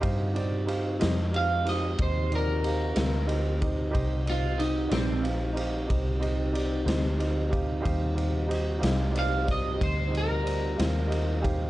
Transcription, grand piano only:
\new Staff \with { instrumentName = "Grand piano" } { \time 12/8 \key c \minor \tempo 4. = 61 <ees' g' c'' f''>8 <ees' g' c'' d''>8 <ees' g' c'' f''>8 <ees' g' c'' ees''>8 <ees' g' c'' f''>8 <ees' g' c'' ees''>8 <ees' g' c'' ees''>8 <ees' g' c'' d''>8 <ees' g' c'' f''>8 <ees' g' c'' f''>8 <ees' g' c'' ees''>8 <ees' g' c'' ees''>8 | <ees' g' c'' ees''>8 <ees' g' c'' ees''>8 <ees' g' c'' ees''>8 <ees' g' c'' d''>8 <ees' g' c'' f''>8 <ees' g' c'' f''>8 <ees' g' c'' ees''>8 <ees' g' c'' ees''>8 <ees' g' c'' d''>8 <ees' g' c'' ees''>8 <ees' g' c'' ees''>8 <ees' g' c'' f''>8 | <ees' g' c'' f''>8 <ees' g' c'' f''>8 <ees' g' c'' ees''>8 <ees' g' c'' f''>8 <ees' g' c'' d''>8 <ees' g' c'' d''>8 <ees' g' c'' ees''>8 <ees' g' c'' ees''>8 <ees' g' c'' d''>8 <ees' g' c'' f''>8 <ees' g' c'' ees'' f''>8 <ees' g' c'' f'' g''>8 | }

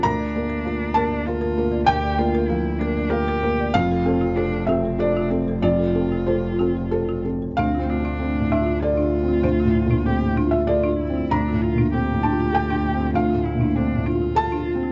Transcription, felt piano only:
\new Staff \with { instrumentName = "Felt piano" } { \time 3/4 \key d \minor \tempo 4 = 97 << { bes''4. a''4. | g''2 bes'4 | f''4. e''8 d''4 | d''4 c''4 a'4 |
f''4. e''8 d''4 | c''4.~ c''16 e''16 d''4 | bes''4. a''8 g''4 | f''4. r8 a''4 | } \\ { d,8 <bes bes'>8 <f' bes'>8 <bes bes'>8 <f' bes'>8 <bes bes'>8 | d,8 <bes bes'>8 <f bes'>8 <bes bes'>8 f'8 <bes bes'>8 | f,8 <c' a'>8 <f' a'>8 <c' a'>8 <f' a'>8 <c' a'>8 | f,8 <c' a'>8 <f' a'>8 <c' a'>8 f'8 <c' a'>8 |
\tuplet 3/2 { d,8 c'8 d'8 c'8 a,8 f'8 a'8 f'8 c'8 } | \tuplet 3/2 { d,8 a,8 bes,8 c'8 a,8 f'8 a'8 f'8 c'8 } | \tuplet 3/2 { d,8 a,8 bes,8 c'8 a,8 f'8 a'8 f'8 c'8 } | \tuplet 3/2 { d,8 a,8 bes,8 c'8 a,8 f'8 a'8 f'8 c'8 } | } >> }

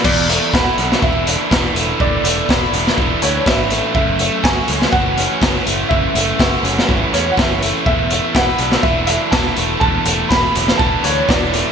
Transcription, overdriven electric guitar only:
\new Staff \with { instrumentName = "Overdriven electric guitar" } { \time 4/4 \key e \mixolydian \tempo 4 = 123 e,8 a8 e'8 d'8 e8 d'8 e8 a8 | e,8 a8 e'8 d'8 e8 d'8 e8 a8 | fis,8 a8 fis'8 cis'8 e8 cis'8 e8 a8 | fis,8 a8 fis'8 cis'8 e8 cis'8 e8 a8 |
e,8 a8 e'8 d'8 e8 d'8 e8 a8 | e,8 a8 e'8 d'8 e8 d'8 e8 a8 | }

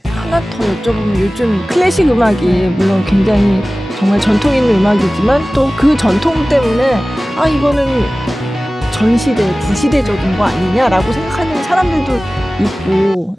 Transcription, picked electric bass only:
\new Staff \with { instrumentName = "Picked electric bass" } { \clef bass \time 4/4 \key a \lydian \tempo 4 = 110 a,,4 a,,16 r16 a,,16 a,,8 r16 e,8 r16 fis,16 b,,8~ | b,,4 gis,8 dis,16 b,,8. gis,,8 r8 gis,,8 | a,,4 e,4 a,,8 r16 fis,,8. b,,8~ | b,,8 b,,8 r8 b,,8 r16 b,,4 b,8 r16 |
gis,,4 dis,4 gis,,8 r16 fis,,4 gis,,16 | fis,,8 fis,,8 r8 fis,,8 r16 fis,,4 e,8 r16 | }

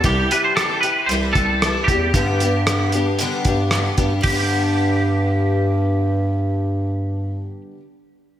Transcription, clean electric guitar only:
\new Staff \with { instrumentName = "Clean electric guitar" } { \time 4/4 \key g \major \tempo 4 = 114 g'8 b'16 c''16 a'8 b'8 c''8 a'4 g'8~ | g'2.~ g'8 r8 | g'1~ | g'1 | }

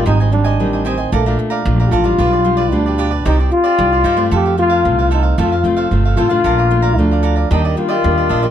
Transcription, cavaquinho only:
\new Staff \with { instrumentName = "Cavaquinho" } { \time 4/4 \key bes \major \tempo 4 = 113 <g' c'' ees'' aes''>16 <c'' ees'' aes''>16 r16 <c'' ees'' aes''>8 <c'' ees'' aes''>16 <g' c'' ees'' aes''>16 <c'' ees'' aes''>16 <a' d'' f'' bes''>16 <d'' f'' bes''>16 r16 <d'' f'' bes''>8 <d'' f'' bes''>16 <a' d'' f'' bes''>16 <d'' f'' bes''>16 | <f' g' b' d''>16 <g' b' d''>16 r16 <g' b' d''>8 <g' b' d''>16 <f' g' b' d''>16 <g' b' d''>16 <ees' g' c'' d''>16 <g' c'' d''>16 r16 <g' c'' d''>8 <g' c'' d''>16 <ees' g' c'' d''>16 <g' c'' d''>16 | <f' a' c'' f''>16 <a' c'' f''>16 r16 <a' c'' f''>8 <a' c'' f''>16 <f' a' c'' f''>16 <a' c'' f''>16 <f' a' c'' f''>16 <a' c'' f''>16 r16 <a' c'' f''>8 <a' c'' f''>16 <f' a' c'' f''>16 <a' c'' f''>16 | <a' d'' f'' bes''>16 <d'' f'' bes''>16 r16 <d'' f'' bes''>8 <d'' f'' bes''>16 <a' d'' f'' bes''>16 <d'' f'' bes''>16 <d' g' d'' ees''>16 <g' d'' ees''>16 r16 <g' d'' ees''>8 <g' d'' ees''>16 <d' g' d'' ees''>16 <g' d'' ees''>16 | }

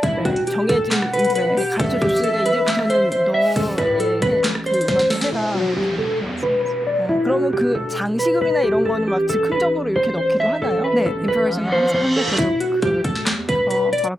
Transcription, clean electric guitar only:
\new Staff \with { instrumentName = "Clean electric guitar" } { \time 4/4 \key e \minor \tempo 4 = 136 e'8 fis'8 g'8 a'8 r8 b'8 b'8 g'8 | a'8 g'8 a'8 b'8 r8 c''8 c''8 e''8 | a'8 b'8 a'8 b'8 r8 c''8 c''8 a'8 | e'8 fis'8 g'8 a'8 r8 b'8 b'8 d''8 |
e'8 fis'8 g'8 a'8 r8 b'8 b'8 g'8 | a'8 g'8 a'8 b'8 r8 c''8 c''8 e''8 | a'8 b'8 a'8 b'8 r8 c''8 c''8 a'8 | e'8 fis'8 g'8 a'8 r8 b'8 b'8 d''8 | }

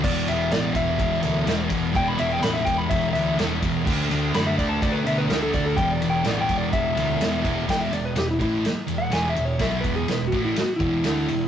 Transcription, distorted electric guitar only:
\new Staff \with { instrumentName = "Distorted electric guitar" } { \clef bass \time 4/4 \key d \lydian \tempo 4 = 125 <e, b, e>8 <b, e>8 <e, b, e>4. <b, e>8 <e, b, e>8 <b, e>8 | <e, b, e>8 <b, e>8 <e, b, e>4. <b, e>8 <e, b, e>8 <b, e>8 | <d a d'>8 <a d'>8 <d a d'>4. <a d'>8 <d a d'>8 <a d'>8 | <e, b, e>8 <b, e>8 <e, b, e>4. <b, e>8 <e, b, e>8 <b, e>8 |
<e, b, e>8 <e, b,>8 <e, b,>8 <a, e a>8 r8 <e, b,>8 <e, b, e>8 <e, b,>8 | <b, fis b>8 <e, b, e>8 <e, b,>8 <a, e a>8 r8 <e, b, e>8 <d a d'>8 <e, b,>8 | }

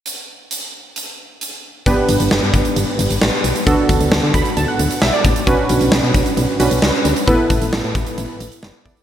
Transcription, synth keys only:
\new Staff \with { instrumentName = "Synth keys" } { \time 4/4 \key g \lydian \tempo 4 = 133 << { r1 | r1 | r4. b''8 a''16 fis''8. e''16 d''8. | r1 |
r1 | } \\ { r1 | <b d' g' b'>1 | <b d' fis' a'>1 | <cis' d' fis' b'>2~ <cis' d' fis' b'>8 <cis' d' fis' b'>4. |
<b e' a' b'>2.~ <b e' a' b'>8 <b e' a' d''>8 | } >> }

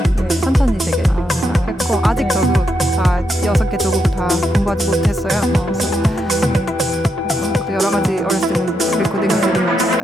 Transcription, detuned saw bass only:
\new Staff \with { instrumentName = "Detuned saw bass" } { \clef bass \time 4/4 \key e \dorian \tempo 4 = 120 r16 e,16 e,16 e,16 r16 e,16 e,16 e,16 r16 e,16 e,16 e,16 r16 e,,16 e,16 e,16 | r16 e,16 e,16 e,16 r16 e,16 e,16 e,16 r16 e,16 e,16 e,16 r16 e,,16 e,16 e,16 | r16 e,16 e,16 e,16 r16 e,16 e,16 e,16 r16 e,16 e,16 e,16 r16 e,,16 e,16 e,16 | r16 e,16 e,16 e,16 r16 e,16 e,16 e,16 r16 e,16 e,16 e,16 r16 fis,16 e,,16 e,16 |
r16 e,16 e,16 e,16 r16 e,16 e,16 e,16 r16 e,16 e,16 e,16 r16 e,,16 e,16 e,16 | }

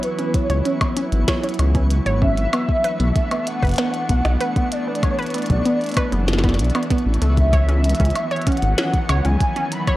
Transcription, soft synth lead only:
\new Staff \with { instrumentName = "Soft synth lead" } { \time 4/4 \key cis \phrygian \tempo 4 = 96 b'8 cis''4 r2 e''8~ | e''4. fis''2 d''8 | cis''8 d''4 r2 e''8~ | e''4. fis''4~ fis''16 gis''8. b''8 | }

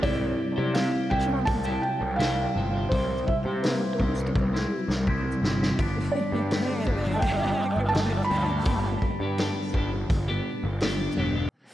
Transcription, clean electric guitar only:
\new Staff \with { instrumentName = "Clean electric guitar" } { \time 4/4 \key c \major \tempo 4 = 84 <c g c' e' g' c''>8. <c' e' g' c''>16 <c g c' e' g' c''>8 <c' e' g' c''>8. <c' e' g' c''>8. <c g c' e' g' c''>8 <c' e' g' c''>16 <c' e' g' c''>16 | <c g c' e' g' c''>8. <c' e' g' c''>16 <c g c' e' g' c''>8 <c' e' g' c''>8. <c' e' g' c''>8. <c g c' e' g' c''>8 <c' e' g' c''>16 <c' e' g' c''>16 | <g, d g b d' g'>8. <g b d' g'>16 <g, d g b d' g'>8 <g b d' g'>8. <g b d' g'>8. <g, d g b d' g'>8 <g b d' g'>16 <g b d' g'>16 | <g, d g b d' g'>8. <g b d' g'>16 <g, d g b d' g'>8 <g b d' g'>8. <g b d' g'>8. <g, d g b d' g'>8 <g b d' g'>16 <g b d' g'>16 | }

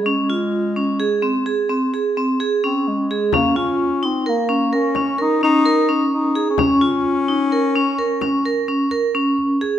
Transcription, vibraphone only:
\new Staff \with { instrumentName = "Vibraphone" } { \time 7/4 \key des \major \tempo 4 = 129 des'8 f'4 des'8 aes'8 c'8 aes'8 c'8 aes'8 c'8 aes'8 des'4 aes'8 | des'8 f'4 ees'8 bes'8 des'8 bes'8 des'8 bes'8 des'8 bes'8 des'4 aes'8 | des'8 f'4 ees'8 bes'8 des'8 bes'8 des'8 bes'8 des'8 bes'8 des'4 aes'8 | }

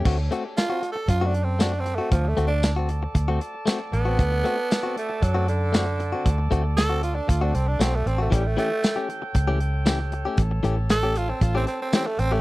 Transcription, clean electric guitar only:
\new Staff \with { instrumentName = "Clean electric guitar" } { \time 4/4 \key a \dorian \tempo 4 = 116 <a c' fis'>16 r16 <a c' fis'>16 r8 <c' fis'>16 r8. <a c' fis'>16 r8 <a c' fis'>16 r8 <c' fis'>16 | r8 <a c' fis'>16 r8 <c' fis'>16 r8. <a c' fis'>16 r8 <a c' fis'>16 r8 <c' fis'>16 | r8 <a c' fis'>16 r8 <c' fis'>16 r8. <a c' fis'>16 r8 <a c' fis'>16 r8 <c' fis'>16 | r8 <a c' fis'>16 r8 <c' fis'>16 r8. <a c' fis'>16 r8 <a c' fis'>16 r8 <c' fis'>16 |
<e a cis' g'>16 r16 <e a cis' g'>16 r8 <a cis' g'>16 r8. <e a cis' g'>16 r8 <e a cis' g'>16 r8 <a cis' g'>16 | r8 <e a cis' g'>16 r8 <a cis' g'>16 r8. <e a cis' g'>16 r8 <e a cis' g'>16 r8 <a cis' g'>16 | }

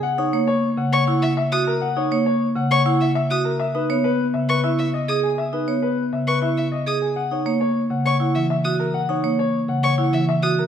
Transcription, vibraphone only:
\new Staff \with { instrumentName = "Vibraphone" } { \time 3/4 \key fis \mixolydian \tempo 4 = 101 r16 dis'16 cis''16 r4 e'16 r8 fis'16 r16 | r16 dis'16 cis''16 r4 e'16 r8 fis'16 r16 | r16 dis'16 cis''16 r4 e'16 r8 gis'16 r16 | r16 dis'16 cis''16 r4 e'16 r8 gis'16 r16 |
r16 dis'16 cis''16 r4 e'16 r8 fis'16 r16 | r16 dis'16 cis''16 r4 e'16 r8 fis'16 r16 | }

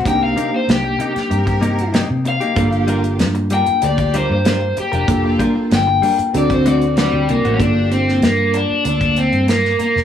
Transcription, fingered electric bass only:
\new Staff \with { instrumentName = "Fingered electric bass" } { \clef bass \time 4/4 \key g \minor \tempo 4 = 96 c,8 r8 c,8 r8 g,4~ g,16 c8 r16 | g,,4 g,8. r16 d,8. g,8. r16 f,,16 | f,,8 r8 g,,8 r8 d,4~ d,16 d,16 c,16 a,,16 | g,,4 g,8. r16 d,8. g,8. r16 f,,16 | }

